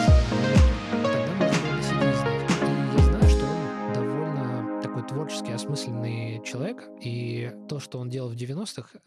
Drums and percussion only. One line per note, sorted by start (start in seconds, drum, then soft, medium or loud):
0.08 kick medium
0.56 kick loud
0.56 snare medium
0.56 clap loud
1.53 snare medium
1.53 clap loud
2.49 snare medium
2.49 clap medium
2.98 kick loud
2.98 snare medium
3.22 kick medium
3.22 crash medium